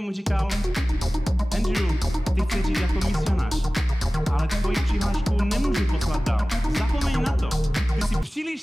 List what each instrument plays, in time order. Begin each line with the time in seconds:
0.26 acid bass D#3, kick, closed hi-hat
0.39 acid bass D#3, closed hi-hat
0.51 sub bass D#1, acid bass G#3, clap, open hi-hat
0.64 acid bass F#4, closed hi-hat
0.76 acid bass C#4, kick, clap, closed hi-hat
0.89 sub bass D#1, acid bass D#4, closed hi-hat
1.01 sub bass D#1, acid bass D#2, open hi-hat
1.14 acid bass D#4, closed hi-hat
1.26 acid bass F#3, kick, closed hi-hat
1.39 acid bass G#3, closed hi-hat
1.52 sub bass D#1, acid bass G#3, open hi-hat
1.64 acid bass F#4, closed hi-hat
1.76 acid bass C#4, kick, clap, closed hi-hat
1.89 acid bass D#4, closed hi-hat
2.01 sub bass D#1, acid bass D#2, open hi-hat
2.14 acid bass D#4, closed hi-hat
2.26 acid bass F#3, kick, closed hi-hat
2.39 acid bass G#3, closed hi-hat
2.51 sub bass D#1, acid bass A#3, clap, open hi-hat
2.64 acid bass D#4, closed hi-hat
2.76 acid bass C#4, kick, clap, closed hi-hat
2.89 sub bass D#1, acid bass D#4, closed hi-hat
3.01 sub bass D#1, acid bass D#2, open hi-hat
3.14 acid bass D#3, closed hi-hat
3.26 acid bass D#2, kick, closed hi-hat
3.39 acid bass D#3, closed hi-hat
3.51 sub bass D#1, acid bass D#4, open hi-hat
3.64 acid bass D#3, closed hi-hat
3.76 acid bass D#3, kick, clap, closed hi-hat
3.89 acid bass C#3, closed hi-hat
4.01 sub bass D#1, acid bass D#2, open hi-hat
4.14 acid bass D#3, closed hi-hat
4.26 acid bass D#3, kick, closed hi-hat
4.39 acid bass D#3, closed hi-hat
4.51 sub bass D#1, acid bass G#3, clap, open hi-hat
4.64 acid bass F#4, closed hi-hat
4.76 acid bass C#4, kick, clap, closed hi-hat
4.89 sub bass D#1, acid bass D#4, closed hi-hat
5.01 sub bass D#1, acid bass D#2, open hi-hat
5.14 acid bass D#4, closed hi-hat
5.26 acid bass F#3, kick, closed hi-hat
5.39 acid bass G#3, closed hi-hat
5.51 sub bass D#1, acid bass G#3, open hi-hat
5.64 acid bass F#4, closed hi-hat
5.76 acid bass C#4, kick, clap, closed hi-hat
5.89 acid bass D#4, closed hi-hat
6.01 sub bass D#1, acid bass D#2, open hi-hat
6.14 acid bass D#4, closed hi-hat
6.26 acid bass F#3, kick, closed hi-hat
6.39 acid bass G#3, closed hi-hat
6.51 sub bass D#1, acid bass A#3, clap, open hi-hat
6.64 acid bass D#4, closed hi-hat
6.76 acid bass C#4, kick, clap, closed hi-hat
6.89 sub bass D#1, acid bass D#4, closed hi-hat
7.01 sub bass D#1, acid bass D#2, open hi-hat
7.14 acid bass D#3, closed hi-hat
7.26 acid bass D#2, kick, closed hi-hat
7.39 acid bass D#3, closed hi-hat
7.51 sub bass D#1, acid bass D#3, open hi-hat
7.64 acid bass C#3, closed hi-hat
7.76 acid bass A#3, kick, clap, closed hi-hat
7.89 acid bass D#3, closed hi-hat
8.01 sub bass D#1, acid bass G#3, open hi-hat
8.14 acid bass D#3, closed hi-hat